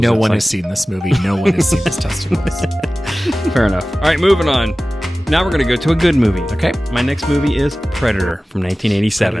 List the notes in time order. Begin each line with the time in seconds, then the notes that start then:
Already playing: C5
0.15 D#5
0.64 D#5
1.01 G5
1.37 F5
1.61 F2 C5, kick, closed hi-hat, crash
1.74 closed hi-hat
1.86 G#3 C4 F4 G4, closed hi-hat
1.98 F2 D#5, kick, closed hi-hat
2.10 G2, snare, clap, closed hi-hat
2.23 closed hi-hat
2.34 D#2 G#3 C4 F4 G#4 F5, kick, closed hi-hat
2.47 closed hi-hat
2.59 F2, closed hi-hat
2.71 closed hi-hat
2.83 G#3 C4 F4 G4, kick, closed hi-hat
2.96 closed hi-hat
3.08 G2, snare, clap, closed hi-hat
3.20 closed hi-hat
3.32 E2 G#3 C4 F4 G4, open hi-hat
3.45 closed hi-hat
3.56 F2 F5, kick, closed hi-hat
3.69 closed hi-hat
3.81 G#3 C4 F4 G4, closed hi-hat
3.93 F2 D#5, kick, closed hi-hat
4.05 F2, snare, clap, closed hi-hat
4.18 closed hi-hat
4.30 D#2 G#3 C4 F4 G#4 C5, closed hi-hat
4.42 closed hi-hat
4.54 F2, kick, closed hi-hat
4.66 closed hi-hat
4.78 G#3 C4 F4 G4, kick, closed hi-hat
4.91 closed hi-hat
5.03 F2, snare, clap, closed hi-hat
5.15 closed hi-hat
5.27 D#2 A#3 D#4 F4 G4, kick, open hi-hat
5.40 closed hi-hat
5.52 D#5, kick, closed hi-hat
5.64 closed hi-hat
5.76 A#3 D#4 F4 G4, closed hi-hat
5.88 D#2 D#5, kick, closed hi-hat
6.00 D#2, snare, clap, closed hi-hat
6.13 closed hi-hat
6.25 F2 A#3 D#4 F4 G4 A#4, kick, closed hi-hat
6.37 closed hi-hat
6.49 D#2, closed hi-hat
6.61 closed hi-hat
6.73 A#3 D#4 F4 G4, kick, closed hi-hat
6.86 closed hi-hat
6.98 F2, snare, clap, closed hi-hat
7.10 closed hi-hat
7.22 D2 A#3 D#4 F4 A#4, open hi-hat
7.35 closed hi-hat
7.47 D#2 A#4, kick, closed hi-hat
7.59 closed hi-hat
7.71 A#3 D#4 F4 G4, closed hi-hat
7.83 D#2 C5, kick, closed hi-hat
7.95 D#2, snare, clap, closed hi-hat
8.08 closed hi-hat
8.20 D#2 A#3 D#4 F4 G4 A#4, closed hi-hat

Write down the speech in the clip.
no It's one like- has seen this movie. No one has seen his testicles. Fair enough. All right, moving on. Now we're going to go to a good movie. Okay. My next movie is Predator from 1987.